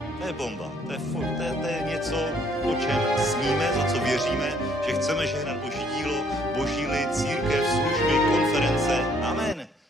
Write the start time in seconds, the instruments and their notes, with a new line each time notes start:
0.04 double bass section D#2, timpani D#3, cello section D#3, viola section D#4, violin section G4 A#4 D#5
0.13 timpani D#3
0.21 timpani D#3
0.29 timpani D#3
0.37 timpani D#3
0.45 timpani D#3
0.52 timpani D#3
0.60 timpani D#3, violin section G4
0.67 timpani D#3
0.74 timpani D#3
0.83 timpani D#3
0.90 timpani D#3, violin section F4
0.98 timpani D#3
1.06 timpani D#3
1.14 timpani D#3
1.21 double bass section C2, bassoon D#4, viola section D#4 G4, cello section G#4, clarinet C5, oboe G5, flute G#5, violin section G#5
1.49 double bass section C2, french horn section G3 D#4, viola section D#4 G4, cello section G4, flute G5, violin section G5
1.77 double bass section A#1, bassoon D4, viola section D4 G4, clarinet D5, oboe G5
2.05 double bass section A#1, french horn section A#3 D4, cello section D4, viola section D4 G4, clarinet A#4, violin section D5, flute D5
2.33 double bass section G#1, bassoon C4, viola section C4 F4, cello section F4, clarinet C5, flute F5, violin section F5, oboe F5
2.61 double bass section G#1, french horn section F3 C4, viola section C4 F4, cello section F4, flute F5, violin section F5
2.75 cello section G4, violin section G5, flute G5
2.88 double bass section G#1, bassoon C4, viola section C4 F4, cello section G#4, clarinet D5, oboe F5, violin section G#5, flute G#5
3.17 double bass section G#1, french horn section F3 C4, viola section C4 F4, clarinet C5, oboe D#5
3.44 double bass section G1, bassoon B3, viola section B3 G4, cello section G4, clarinet D5, oboe D5, violin section G5, flute G5
3.72 double bass section G1, french horn section G3 B3, viola section B3 G4, cello section F4, violin section F5, flute F5
4.00 double bass section C2, bassoon G3, viola section C4 G4, cello section D#4, oboe C5, violin section D#5, clarinet D#5, flute D#5
4.10 cello section F4
4.18 cello section D#4
4.27 double bass section C2, french horn section G3 C4, viola section C4 G4, cello section F4, clarinet C5
4.36 cello section D#4
4.57 double bass section G1, bassoon G3, viola section C4 G4, cello section D4, oboe C5, violin section D5, flute D5, clarinet D5
4.87 double bass section G1, french horn section G3 C4, viola section C4 G4
5.16 double bass section G1, bassoon G3, viola section B3 G4, oboe B4
5.31 cello section D#4, violin section D#5, flute D#5
5.45 double bass section G1, french horn section G3 B3, viola section B3 G4, cello section F4, oboe D5, violin section F5, flute F5
5.60 cello section G4, violin section G5, flute G5
5.72 double bass section C2, bassoon G3, french horn section G3 D#4, viola section D#4 G4, clarinet D#4, cello section G#4, oboe D#5, flute G#5, violin section G#5
6.02 double bass section C2, viola section D#4 G4, cello section G4, flute G5, violin section G5
6.30 double bass section A#1, bassoon G3, viola section D4 G4, clarinet D4, french horn section D4, oboe D5
6.59 double bass section A#1, clarinet A#3, cello section D4, viola section D4 G4, flute D5, violin section D5, oboe D#5
6.87 double bass section G#1, bassoon F3, french horn section F3 F4, viola section C4 F4, clarinet C4, cello section F4, flute F5, violin section F5, oboe F5
7.13 double bass section G#1, viola section C4 F4, cello section F4, flute F5, violin section F5
7.17 violin section F5
7.29 cello section G4, flute G5, violin section G5
7.42 double bass section G#1, bassoon F3, viola section C4 F4, clarinet F4, cello section G#4, oboe F5, flute G#5, violin section G#5
7.71 double bass section G#1, viola section C4 F4
7.83 cello section C5, flute C6, violin section C6
7.97 double bass section G#1, bassoon F3, french horn section F3 D#4, viola section D#4 F4, clarinet D#4, cello section A#4, oboe D#5, flute A#5, violin section A#5
8.25 cello section G#4, flute G#5, violin section G#5
8.53 double bass section A#1, bassoon F3, french horn section F3 D4, clarinet C4, viola section D4 F4, oboe D5
8.82 cello section F4, violin section F5, flute F5
8.97 cello section D4, violin section D5, flute D5
9.11 double bass section D#2, timpani D#3, bassoon G3, french horn section G3 D#4, clarinet A#3, cello section D#4, viola section D#4 G4, violin section D#5, flute D#5, oboe D#5
9.20 timpani D#3
9.28 timpani D#3
9.35 timpani D#3
9.44 timpani D#3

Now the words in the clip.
To je bomba. To je, fu, to, je, to je něco, o čem sníme, za co věříme, že chceme žehnat boží dílo, boží lid, církev, služby, konference. Amen.